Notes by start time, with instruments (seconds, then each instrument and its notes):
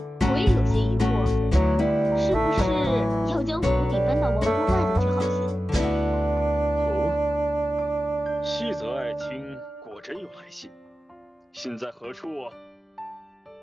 Already playing: nylon-string guitar D3
0.21 upright bass A1, nylon-string guitar A3 C#4 F#4, kick, cross-stick, closed hi-hat
0.46 upright bass A1, nylon-string guitar A2, kick, closed hi-hat
0.73 upright bass A1, closed hi-hat
1.00 nylon-string guitar A3 C#4 F#4, cross-stick, closed hi-hat
1.26 kick, closed hi-hat
1.51 upright bass D2, nylon-string guitar D3 F#3 B3 E4, bassoon F#3, kick, cross-stick, closed hi-hat
1.78 bassoon G3, nylon-string guitar B3 E4, closed hi-hat
2.05 closed hi-hat
2.31 upright bass A1, bassoon A3, closed hi-hat
2.57 upright bass A1, nylon-string guitar A2 F#3 B3 E4, bassoon F#3, kick, cross-stick, closed hi-hat
2.84 upright bass A1, bassoon E3, closed hi-hat
3.10 closed hi-hat
3.37 closed hi-hat
3.62 upright bass B1, bassoon F#3, nylon-string guitar B3 D4 A4 C#5, kick, cross-stick, closed hi-hat
3.89 bassoon G3, closed hi-hat
4.16 closed hi-hat
4.41 upright bass F#2, nylon-string guitar D4 A4 C#5, cross-stick, closed hi-hat
4.46 bassoon A3
4.67 upright bass F#2, nylon-string guitar F#3, kick, closed hi-hat
4.95 upright bass F#2, bassoon B3, closed hi-hat
5.20 nylon-string guitar D4 A4 C#5, cross-stick, closed hi-hat
5.47 closed hi-hat
5.69 nylon-string guitar D3
5.73 upright bass D2, nylon-string guitar B3, bassoon D4, kick, snare, crash
5.79 nylon-string guitar E4
5.84 nylon-string guitar F#4